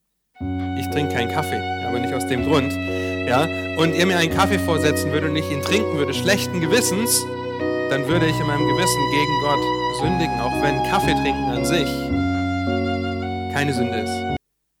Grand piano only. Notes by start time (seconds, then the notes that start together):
0.40 F#2
0.90 C#4 F#4 A#4
1.88 C#4 F#4 A#4
2.38 F#2
2.87 C#4 F#4 A#4
3.83 C#4 F#4 A#4
4.30 F#2
4.76 D#4 F#4 B4
5.68 D#4 F#4 B4
6.14 B2
6.62 D#4 F#4 B4
7.60 D#4 F#4 B4
8.10 B1
8.58 D#4 F#4 B4
9.54 D#4 F#4 B4
10.03 C2
10.52 D#4 F#4 D#5
11.03 C#2
11.56 B3 F4 C#5
12.10 F#2
12.67 A#3 F#4 C#5
13.76 A#3 F#4 C#5
14.29 C#2